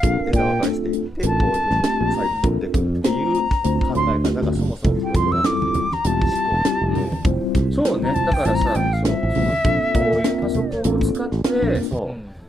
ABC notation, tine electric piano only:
X:1
M:4/4
L:1/8
Q:"Swing 16ths" 1/4=100
K:Bblyd
V:1 name="Tine electric piano"
[CDFAB] z [A,CDFA] z [CDFAB] z [A,CDFG] z | [CDFAB] z [A,CDFc] z [A,CDFc] z [A,CDFG] z | [G,CEFA] z [G,CEFA] z [G,CEFG] z [G,CEFG] z | [G,CEFc] z [G,CEFc] z [G,CEFc] z [G,CEFc] z |
[B,CDFA] z [B,CDFB] z [B,CDFA] z [B,CDFB] z |]